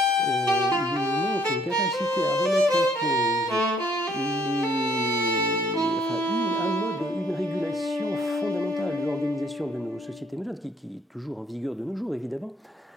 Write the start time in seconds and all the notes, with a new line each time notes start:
Already playing: G5
0.47 G4
0.72 F4
0.96 G4
1.45 A4
1.71 A#4
1.95 C5
2.46 D5
2.70 C5
2.96 A#4
3.51 A3
3.80 F4
4.08 G4
4.63 A4
5.76 E4
7.01 D4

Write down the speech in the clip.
il nous montre une capacité à remettre en cause enfin, un mode, une régulation fondamentale de l'organisation de nos sociétés modernes, qui, est toujours en vigueur de nos jours, évidemment.